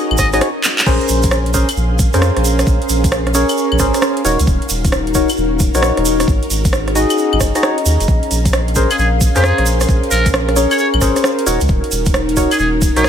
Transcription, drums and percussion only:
0.11 claves
0.18 kick, cross-stick, open hi-hat, shaker
0.33 cross-stick, closed hi-hat, shaker
0.41 cross-stick, closed hi-hat, shaker
0.64 clap, open hi-hat, shaker
0.79 clap, closed hi-hat, shaker
0.86 kick, crash, shaker
1.01 closed hi-hat
1.08 open hi-hat, shaker
1.23 kick, closed hi-hat, shaker
1.31 cross-stick, shaker
1.46 closed hi-hat
1.54 kick, open hi-hat, shaker
1.69 closed hi-hat, claves, shaker
1.77 shaker
1.99 kick, open hi-hat, shaker
2.13 cross-stick, closed hi-hat, shaker
2.22 cross-stick, shaker
2.37 cross-stick, closed hi-hat
2.44 open hi-hat, shaker
2.59 cross-stick, closed hi-hat, shaker
2.67 kick, shaker
2.82 closed hi-hat
2.89 open hi-hat, shaker
3.04 kick, closed hi-hat, shaker
3.12 cross-stick, shaker
3.27 cross-stick, closed hi-hat
3.34 open hi-hat, shaker
3.49 closed hi-hat, claves, shaker
3.57 shaker
3.72 claves
3.79 kick, cross-stick, open hi-hat, shaker
3.94 cross-stick, closed hi-hat, shaker
4.02 cross-stick, shaker
4.17 closed hi-hat
4.25 open hi-hat, shaker
4.39 closed hi-hat, shaker
4.47 kick, shaker
4.62 closed hi-hat
4.69 open hi-hat, shaker
4.85 kick, closed hi-hat, shaker
4.92 cross-stick, shaker
5.07 closed hi-hat
5.14 kick, open hi-hat, shaker
5.29 closed hi-hat, claves, shaker
5.37 shaker
5.59 kick, open hi-hat, shaker
5.75 cross-stick, closed hi-hat, shaker
5.82 cross-stick, shaker
5.97 cross-stick, closed hi-hat
6.05 open hi-hat, shaker
6.20 cross-stick, closed hi-hat, shaker
6.28 kick, shaker
6.43 closed hi-hat
6.50 open hi-hat, shaker
6.65 kick, closed hi-hat, shaker
6.73 cross-stick, shaker
6.88 cross-stick, closed hi-hat
6.95 open hi-hat, shaker
7.10 closed hi-hat, claves, shaker
7.18 shaker
7.33 claves
7.40 kick, cross-stick, open hi-hat, shaker
7.55 cross-stick, closed hi-hat, shaker
7.63 cross-stick, shaker
7.78 closed hi-hat
7.86 open hi-hat, shaker
8.00 closed hi-hat, shaker
8.08 kick, shaker
8.23 closed hi-hat
8.31 open hi-hat, shaker
8.45 kick, closed hi-hat, shaker
8.53 cross-stick, shaker
8.68 closed hi-hat
8.75 kick, open hi-hat, shaker
8.91 closed hi-hat, claves, shaker
8.98 shaker
9.21 kick, open hi-hat, shaker
9.36 cross-stick, closed hi-hat, shaker
9.44 cross-stick, shaker
9.58 cross-stick, closed hi-hat
9.66 open hi-hat, shaker
9.80 cross-stick, closed hi-hat, shaker
9.89 kick, shaker
10.03 closed hi-hat
10.11 open hi-hat, shaker
10.26 kick, closed hi-hat, shaker
10.34 cross-stick, shaker
10.49 cross-stick, closed hi-hat
10.56 open hi-hat, shaker
10.71 closed hi-hat, claves, shaker
10.78 shaker
10.94 claves
11.01 kick, cross-stick, open hi-hat, shaker
11.16 cross-stick, closed hi-hat, shaker
11.24 cross-stick, shaker
11.39 closed hi-hat
11.46 open hi-hat, shaker
11.60 closed hi-hat, shaker
11.68 kick, shaker
11.84 closed hi-hat
11.91 open hi-hat, shaker
12.05 kick, closed hi-hat, shaker
12.14 cross-stick, shaker
12.29 closed hi-hat
12.37 kick, open hi-hat, shaker
12.51 closed hi-hat, claves, shaker
12.59 shaker
12.82 kick, open hi-hat, shaker
12.97 cross-stick, closed hi-hat, shaker
13.04 cross-stick, shaker

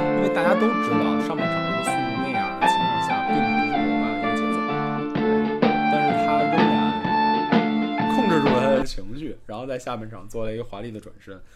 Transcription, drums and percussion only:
5.15 kick, snare
5.44 snare
5.62 kick, snare, hi-hat pedal
5.92 snare
6.10 kick, snare
6.39 snare
6.57 kick, snare, hi-hat pedal
6.86 snare
7.05 kick, snare
7.33 snare
7.52 kick, snare, hi-hat pedal
7.81 snare
7.99 kick, snare
8.28 snare
8.46 kick, snare, hi-hat pedal
8.75 snare

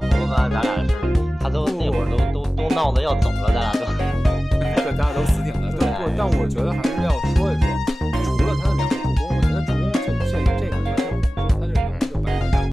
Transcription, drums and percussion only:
0.11 kick, closed hi-hat
0.37 kick, closed hi-hat
0.63 snare, clap, closed hi-hat
0.89 kick, closed hi-hat
1.15 kick, closed hi-hat
1.41 closed hi-hat
1.67 snare, clap, closed hi-hat
1.92 open hi-hat
2.18 kick, closed hi-hat
2.44 closed hi-hat
2.70 snare, clap, closed hi-hat
2.96 kick, closed hi-hat
3.22 kick, closed hi-hat
3.36 closed hi-hat
3.48 kick, closed hi-hat
3.74 snare, clap, closed hi-hat
3.99 open hi-hat
4.25 kick, closed hi-hat
4.51 kick, closed hi-hat
4.77 snare, clap, closed hi-hat
5.03 kick, open hi-hat
5.29 kick, closed hi-hat
5.54 closed hi-hat
5.81 snare, clap, closed hi-hat
6.06 open hi-hat
6.32 kick, closed hi-hat
6.58 closed hi-hat
6.72 closed hi-hat
6.84 snare, clap, closed hi-hat
7.10 kick, closed hi-hat
7.36 kick, closed hi-hat
7.61 kick, closed hi-hat
7.88 snare, clap, closed hi-hat
8.13 open hi-hat
8.39 kick, closed hi-hat
8.65 kick, closed hi-hat
8.79 closed hi-hat
8.91 snare, clap, closed hi-hat
9.16 kick, closed hi-hat
9.43 kick, closed hi-hat
9.68 closed hi-hat
9.94 snare, clap, closed hi-hat
10.20 open hi-hat
10.46 kick, closed hi-hat
10.72 closed hi-hat
10.86 closed hi-hat
10.98 snare, clap, closed hi-hat
11.23 kick, closed hi-hat
11.49 kick, closed hi-hat
11.75 kick, closed hi-hat
12.01 snare, clap, closed hi-hat
12.27 open hi-hat
12.53 kick, closed hi-hat

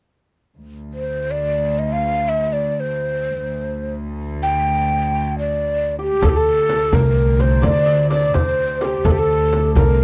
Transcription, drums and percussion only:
6.22 frame drum, tombak dum
6.69 tombak tek, frame drum
6.93 frame drum, tombak dum
7.40 tombak tek, frame drum
7.63 frame drum, tombak dum
8.11 tombak tek, frame drum
8.34 frame drum, tombak dum
8.81 tombak tek, frame drum
9.05 frame drum, tombak dum
9.53 tombak tek, frame drum
9.76 frame drum, tombak dum

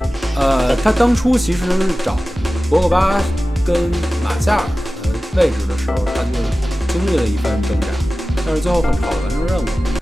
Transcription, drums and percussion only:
0.04 kick, closed hi-hat, open hi-hat
0.14 snare
0.23 snare, closed hi-hat, open hi-hat
0.41 snare, closed hi-hat, open hi-hat
0.51 snare, open hi-hat
0.59 snare, closed hi-hat, open hi-hat
0.69 snare, closed hi-hat, open hi-hat
0.78 snare, closed hi-hat, open hi-hat
0.88 snare, open hi-hat
0.96 snare, closed hi-hat, open hi-hat
1.06 snare
1.15 kick, closed hi-hat, open hi-hat
1.33 closed hi-hat, open hi-hat
1.52 closed hi-hat, open hi-hat
1.62 snare
1.70 snare, closed hi-hat, open hi-hat
1.81 snare, open hi-hat
1.89 snare, closed hi-hat, open hi-hat
1.99 snare, closed hi-hat, open hi-hat
2.07 kick, closed hi-hat, open hi-hat
2.18 snare
2.26 snare, closed hi-hat, open hi-hat
2.36 kick, snare
2.45 snare, closed hi-hat, open hi-hat
2.55 snare
2.64 closed hi-hat, open hi-hat
2.74 snare
2.82 closed hi-hat, open hi-hat
3.00 kick, closed hi-hat, open hi-hat
3.10 snare
3.19 snare, closed hi-hat, open hi-hat
3.37 closed hi-hat, open hi-hat
3.56 kick, closed hi-hat, open hi-hat
3.66 closed hi-hat
3.75 snare, closed hi-hat, open hi-hat
3.85 kick
3.93 snare, closed hi-hat, open hi-hat
4.03 snare, open hi-hat
4.11 snare, closed hi-hat, open hi-hat
4.22 snare
4.30 snare, closed hi-hat, open hi-hat
4.40 kick
4.49 snare, closed hi-hat, open hi-hat
4.59 snare, open hi-hat
4.67 kick, closed hi-hat
4.77 snare, closed hi-hat, open hi-hat
4.86 snare, closed hi-hat, open hi-hat
4.96 closed hi-hat
5.03 kick, closed hi-hat, open hi-hat
5.14 snare
5.23 snare, closed hi-hat, open hi-hat
5.32 kick, snare
5.40 snare, closed hi-hat, open hi-hat
5.51 snare
5.60 closed hi-hat, open hi-hat
5.70 snare
5.78 closed hi-hat, open hi-hat
5.97 kick, closed hi-hat, open hi-hat
6.07 snare
6.15 snare, closed hi-hat, open hi-hat
6.34 snare, closed hi-hat, open hi-hat
6.44 snare, closed hi-hat
6.52 kick, snare, closed hi-hat, open hi-hat
6.62 snare, closed hi-hat
6.71 snare, closed hi-hat, open hi-hat
6.81 snare, closed hi-hat
6.89 snare, closed hi-hat, open hi-hat
6.99 snare
7.08 snare, closed hi-hat, open hi-hat
7.18 snare, open hi-hat
7.26 closed hi-hat, open hi-hat
7.36 snare
7.45 snare, closed hi-hat, open hi-hat
7.63 snare, closed hi-hat, open hi-hat
7.73 kick, closed hi-hat
7.82 snare, closed hi-hat, open hi-hat
7.92 snare, closed hi-hat
8.00 kick, closed hi-hat, open hi-hat
8.10 snare
8.19 snare, closed hi-hat, open hi-hat
8.29 kick, snare
8.37 snare, closed hi-hat, open hi-hat
8.47 snare
8.56 closed hi-hat, open hi-hat
8.66 snare
8.74 closed hi-hat, open hi-hat
8.93 kick, closed hi-hat, open hi-hat
9.03 snare
9.11 snare, closed hi-hat, open hi-hat
9.30 closed hi-hat, open hi-hat
9.48 kick, closed hi-hat, open hi-hat
9.58 closed hi-hat
9.67 snare, closed hi-hat, open hi-hat
9.77 kick
9.85 snare, closed hi-hat, open hi-hat
9.96 snare, open hi-hat

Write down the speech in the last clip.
呃，他当初其实是找博格巴跟马夏尔的位置的时候，他就经历了一番挣扎，但是最后很好的完成任务。